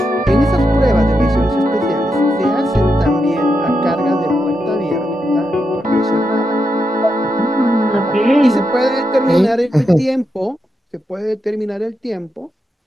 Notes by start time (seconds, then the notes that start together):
Already playing: A3 B3 F#4 D5
0.27 A1 F#3 A3 C#4 C#5
0.58 C#4 B4
0.73 B4
0.90 A3
1.20 B3 C#5
1.35 A4
1.51 C#4
1.66 B4
1.81 E4 A4
2.12 D4 B4
2.43 C#4 G#4
2.58 A4
2.74 A1 F#4 A4
3.05 E3 F#3 D4 F#4
3.37 D4 G#4
3.68 B3
3.98 C#4 F#4
4.29 D4 E4
4.60 F#4
4.91 E4
5.22 D4
5.53 F#4
5.84 A3 C#4 E4 A4 B4
5.88 C#4
5.92 E4 A4